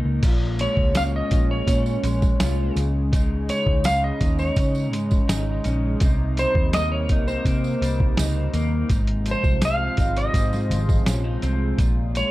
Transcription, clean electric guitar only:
0.00 0.23 C3 medium
0.00 0.61 A#3 medium
0.00 0.31 D#4 medium
0.00 0.23 G4 medium
0.23 2.84 A#2 medium
0.23 1.31 F4 medium
0.61 2.03 G#3 medium
0.97 1.69 C#4 medium
1.33 2.39 F4 medium
1.69 3.16 C#4 medium
2.04 3.49 G#3 medium
2.41 2.84 F4 medium
2.77 3.11 C#3 medium
3.13 6.01 C#3 medium
3.13 4.20 D#4 medium
3.49 4.91 G#3 medium
3.86 4.56 C#4 medium
4.20 5.27 D#4 medium
4.57 5.64 C#4 medium
4.92 6.08 G#3 medium
5.28 6.02 D#4 medium
5.65 6.09 C#4 medium
6.01 8.90 C3 medium
6.01 7.09 D#4 medium
6.37 7.80 G3 medium
6.74 7.45 A#3 medium
7.09 8.18 D#4 medium
7.46 8.52 A#3 medium
7.82 8.97 G3 medium
8.18 8.89 D#4 medium
8.54 8.97 A#3 medium
8.89 11.78 G#2 medium
8.89 9.96 D#4 medium
9.26 10.69 F3 medium
9.61 10.32 C4 medium
9.97 11.05 D#4 medium
10.33 11.42 C4 medium
10.69 12.15 F3 medium
11.06 11.24 C#4 medium
11.24 11.78 D#4 medium
11.43 11.86 C4 medium
11.78 12.30 A#2 medium
11.78 12.30 F4 medium
12.16 12.30 G#3 medium

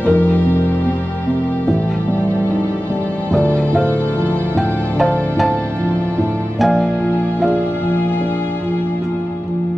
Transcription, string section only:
0.00 1.65 F3 medium
0.00 1.65 C4 medium
0.00 3.29 G4 medium
0.00 1.64 A#4 medium
1.66 3.30 G3 medium
1.66 6.54 C4 medium
1.66 6.54 A4 medium
3.33 9.78 F3 medium
3.33 9.78 D4 medium
6.59 9.78 A#3 medium
6.59 9.78 G#4 medium

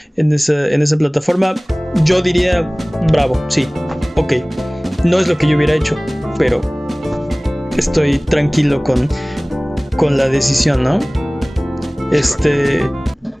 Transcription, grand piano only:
1.69 1.96 F4 medium
1.69 1.97 A4 medium
1.69 1.96 C5 medium
1.69 1.97 E5 loud
1.96 2.10 C5 medium
1.96 2.10 A5 medium
2.11 2.37 A4 medium
2.11 2.36 F5 medium
2.38 2.50 G4 soft
2.38 2.51 E5 medium
2.51 3.16 A2 medium
2.51 2.78 G4 medium
2.51 2.79 A4 medium
2.51 2.79 C#5 medium
2.51 2.79 E5 medium
2.92 3.19 G4 medium
2.92 3.20 A4 medium
2.92 3.20 C#5 medium
2.92 3.20 E5 loud
3.33 3.98 D3 medium
3.33 3.61 F4 medium
3.33 3.61 A4 loud
3.33 3.61 C5 loud
3.33 3.61 D5 loud
3.75 4.02 F4 medium
3.75 4.02 A4 medium
3.75 4.02 C5 medium
3.75 4.03 D5 medium
4.16 4.43 F4 medium
4.16 4.43 A4 medium
4.16 4.43 C5 medium
4.16 4.44 E5 medium
4.57 4.84 F4 medium
4.57 4.84 A4 medium
4.57 4.85 C5 medium
4.57 4.85 E5 medium
4.97 5.25 F4 medium
4.97 5.25 A4 medium
4.97 5.25 C5 medium
4.97 5.26 E5 medium
5.39 5.66 F4 medium
5.39 5.67 A4 medium
5.39 5.67 C5 medium
5.39 5.67 E5 medium
5.80 6.45 A2 medium
5.80 6.08 E4 medium
5.80 6.08 G4 medium
5.80 6.08 A4 medium
5.80 6.08 C#5 medium
6.22 6.49 E4 medium
6.22 6.49 G4 medium
6.22 6.49 A4 medium
6.22 6.50 E5 medium
6.62 7.27 D3 medium
6.62 6.90 D4 medium
6.62 6.90 F4 medium
6.62 6.90 A4 medium
6.62 6.90 C5 medium
7.03 7.31 D4 medium
7.03 7.31 F4 medium
7.03 7.31 A4 medium
7.03 7.32 D5 medium
7.45 7.72 D4 medium
7.45 7.72 F4 medium
7.45 7.73 A4 medium
7.45 7.73 C5 medium
7.86 8.13 D4 medium
7.86 8.14 F4 medium
7.86 8.14 A4 medium
7.86 8.14 C5 medium
8.27 8.92 D3 medium
8.27 8.54 D4 medium
8.27 8.54 F4 medium
8.27 8.55 G4 medium
8.27 8.55 B4 medium
8.68 8.95 D4 medium
8.68 8.96 F4 medium
8.68 8.96 G4 medium
8.68 8.96 B4 medium
9.09 9.36 D4 medium
9.09 9.37 F4 medium
9.09 9.37 G4 medium
9.09 9.37 A4 medium
9.50 9.78 D4 medium
9.50 9.78 F4 medium
9.50 9.78 G4 medium
9.50 9.78 B4 medium
9.92 10.56 C3 medium
9.92 10.19 C4 medium
9.92 10.19 F4 medium
9.92 10.19 A4 medium
9.92 10.20 C5 medium
10.33 10.60 C4 medium
10.33 10.60 F4 medium
10.33 10.60 A4 medium
10.33 10.61 D5 medium
10.74 11.39 C3 medium
10.74 11.01 C4 medium
10.74 11.02 E4 medium
10.74 11.02 G4 medium
10.74 11.02 A#4 medium
11.15 11.42 C4 medium
11.15 11.43 E4 medium
11.15 11.43 G4 medium
11.15 11.43 A#4 medium
11.56 11.83 C4 medium
11.56 11.83 E4 medium
11.56 11.84 F4 medium
11.56 11.84 A4 medium
11.96 12.24 C4 medium
11.96 12.24 E4 medium
11.96 12.24 F4 medium
11.96 12.24 A4 medium
12.38 12.65 C4 medium
12.38 12.65 E4 medium
12.38 12.65 F4 medium
12.38 12.66 A4 medium
12.79 13.06 C4 medium
12.79 13.06 E4 medium
12.79 13.07 F4 medium
12.79 13.07 C5 medium

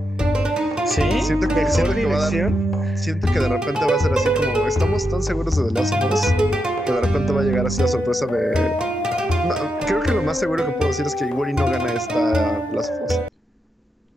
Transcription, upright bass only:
0.00 0.17 G2 medium
0.20 0.44 G1 loud
0.97 1.69 G1 medium
1.73 1.97 G1 medium
1.99 2.46 G1 medium
2.49 3.21 G2 medium
3.25 3.48 G1 loud
4.01 4.72 G1 medium
4.77 5.00 G1 medium
5.01 5.49 G1 medium
5.52 6.24 G2 medium
6.27 6.51 G1 loud
7.04 7.75 G1 medium

